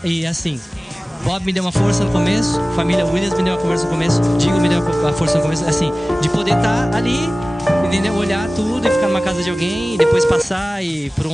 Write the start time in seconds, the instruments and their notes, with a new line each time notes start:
1.74 grand piano A#1, ambient pad D4 F4 A4
2.15 grand piano D4
2.54 grand piano A4
2.93 grand piano D5
3.31 grand piano A4
3.69 grand piano F4
4.08 grand piano A#1
4.47 grand piano D4
4.86 grand piano A4
5.27 grand piano D5
5.68 grand piano A4
6.09 grand piano F4
6.50 grand piano A#1 F5, ambient pad D4 F4 A5
7.67 grand piano F2 D5
8.85 grand piano C5
10.00 grand piano A#4